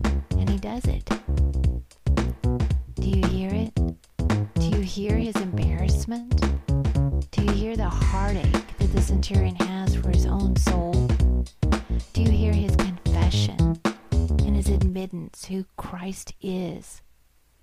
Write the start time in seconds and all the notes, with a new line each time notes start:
0.04 C#2, snare, clap, closed hi-hat
0.31 F#2, kick, closed hi-hat
0.47 kick, snare, closed hi-hat
0.58 closed hi-hat
0.74 F#1
0.84 F#1, kick, closed hi-hat
1.01 closed hi-hat
1.11 snare, clap, closed hi-hat
1.28 C#2
1.37 C#2, kick, closed hi-hat
1.54 C2, closed hi-hat
1.64 B1, kick, closed hi-hat
1.91 closed hi-hat
2.07 C#2, kick, closed hi-hat
2.17 B1, snare, clap, closed hi-hat
2.44 B2, kick, closed hi-hat
2.60 kick, snare, closed hi-hat
2.70 kick, closed hi-hat
2.87 B1
2.97 B1, closed hi-hat
3.13 kick, closed hi-hat
3.23 B1, snare, clap, closed hi-hat
3.50 F2, closed hi-hat
3.66 closed hi-hat
3.77 E2, kick, closed hi-hat
4.04 closed hi-hat
4.19 E2, kick, closed hi-hat
4.30 G#2, snare, clap, closed hi-hat
4.56 E3, kick, closed hi-hat
4.72 kick, snare, closed hi-hat
4.83 closed hi-hat
5.00 E2
5.09 E2, kick, closed hi-hat
5.25 closed hi-hat
5.35 snare, clap, closed hi-hat
5.53 G#2
5.62 D#2, kick, closed hi-hat
5.79 D2, closed hi-hat
5.89 C#2, kick, closed hi-hat
6.16 closed hi-hat
6.31 D#2, kick, closed hi-hat
6.42 C#2, snare, clap, closed hi-hat
6.68 C#3, kick, closed hi-hat
6.85 kick, snare, closed hi-hat
6.95 C#3, kick, closed hi-hat
7.12 C#2
7.22 closed hi-hat
7.38 C#2, kick, snare, closed hi-hat
7.48 G#1, snare, clap, closed hi-hat
7.75 G#1, closed hi-hat
7.92 G1, closed hi-hat
8.02 F#1, kick, closed hi-hat, crash, tambourine
8.28 closed hi-hat, tambourine
8.44 E1, kick, closed hi-hat
8.54 snare, clap, closed hi-hat, tambourine
8.81 F#1, kick, open hi-hat, tambourine
8.97 kick, snare, closed hi-hat
9.07 C#2, closed hi-hat
9.34 F#2, kick, closed hi-hat, tambourine
9.50 closed hi-hat
9.60 snare, clap, closed hi-hat, tambourine
9.87 A#1, kick, open hi-hat, tambourine
10.03 C2, closed hi-hat
10.13 B1, kick, closed hi-hat, tambourine
10.40 B1, closed hi-hat, tambourine
10.56 kick, closed hi-hat
10.67 B1, snare, clap, closed hi-hat, tambourine
10.93 B2, kick, open hi-hat, tambourine
11.09 kick, snare, closed hi-hat
11.20 B1, kick, closed hi-hat
11.46 closed hi-hat, tambourine
11.62 D#2, kick, closed hi-hat
11.72 A#1, snare, clap, closed hi-hat, tambourine
11.90 A#1
11.99 open hi-hat, tambourine
12.16 F2, closed hi-hat
12.26 E2, kick, closed hi-hat, tambourine
12.53 closed hi-hat, tambourine
12.69 D#2, kick, closed hi-hat
12.79 snare, clap, closed hi-hat, tambourine
13.06 E2, kick, open hi-hat, tambourine
13.22 kick, snare, closed hi-hat
13.32 G#2, closed hi-hat
13.59 E3, kick, closed hi-hat, tambourine
13.75 closed hi-hat
13.85 snare, clap, closed hi-hat, tambourine
14.12 E2, kick, open hi-hat, tambourine
14.28 D2, closed hi-hat
14.39 C#2, kick, closed hi-hat, tambourine
14.65 C#2, closed hi-hat, tambourine
14.81 kick, closed hi-hat